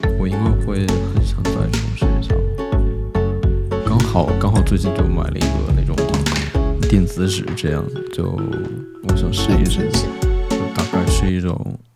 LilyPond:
<<
  \new Staff \with { instrumentName = "String section" } { \time 4/4 \key fis \minor \tempo 4 = 106 r1 | r1 | r1 | r1 |
<a' cis'' fis'' cis'''>1 | }
  \new Staff \with { instrumentName = "Marimba" } { \time 4/4 \key fis \minor a'8 r16 fis'8 r16 a'8 r8 a'16 r4 r16 | a'8 r16 fis'8 r16 a'8 fis'16 r8 e'16 fis'8. r16 | gis'8 r16 fis'8 r16 gis'8 r8 gis'16 r4 r16 | gis'8 r16 fis'8 r16 gis'8 fis'16 r8 e'16 fis'8. r16 |
fis'16 r16 e'16 fis'16 r16 a'16 fis'16 r16 fis'8. r8. a'16 r16 | }
  \new Staff \with { instrumentName = "Nylon-string guitar" } { \time 4/4 \key fis \minor r8 <cis' fis' a'>16 r8. <cis' fis' a'>16 r8. <cis' fis' a'>16 r8. <cis' fis' a'>16 r16 | r8 <cis' fis' a'>16 r8. <cis' fis' a'>16 r8. <cis' fis' a'>16 r8. <cis' fis' a'>16 r16 | r8 <cis' e' gis'>16 r8. <cis' e' gis'>16 r8. <cis' e' gis'>16 r8. <cis' e' gis'>16 r16 | r1 |
r8 <cis' fis' a'>16 r8. <cis' fis' a'>16 r8. <cis' fis' a'>16 r8. <cis' fis' a'>16 r16 | }
  \new Staff \with { instrumentName = "Synth pluck" } { \time 4/4 \key fis \minor <fis a cis' a'>8. <fis a cis' a'>16 r8 <fis a cis' a'>16 r8. <fis a cis' a'>16 r8. <fis a cis' a'>16 r16 | r8. <fis a cis' a'>16 r8 <fis a cis' a'>16 r8. <fis a cis' a'>16 r8. <fis a cis' a'>16 r16 | <e gis cis' gis'>8. <e gis cis' gis'>16 r8 <e gis cis' gis'>16 r8. <e gis cis' gis'>16 r8. <e gis cis' gis'>16 r16 | r1 |
<fis a cis' a'>8. <fis a cis' a'>16 r8 <fis a cis' a'>16 r8. <fis a cis' a'>16 r8 <fis a cis' a'>16 r8 | }
  \new Staff \with { instrumentName = "Analog synth bass" } { \clef bass \time 4/4 \key fis \minor fis,,8 r16 gis,,8. fis,,8 fis,,8. a,,8. gis,,8 | fis,,8 r16 gis,,8. fis,,8 fis,,8. gis,,8. fis,,8 | cis,8 r16 d,8. cis,8 cis,8. d,8. cis,8 | r1 |
fis,,8. a,,8 r16 fis,,16 r4. r16 e,,8 | }
  \new DrumStaff \with { instrumentName = "Drums" } \drummode { \time 4/4 bd8. bd16 r8 sn8 bd8 sn8 <ss sn>8 bd8 | bd8. bd16 r4 bd4 <ss sn>4 | bd8. bd16 r8 sn8 bd8 sn8 <ss sn>8 bd8 | <bd sn>4 r4 r4 r4 |
<hh bd>8 hh16 bd16 hh8 <hh sn>8 <hh bd>8 <hh sn>8 <hh ss sn>8 <hh bd>8 | }
>>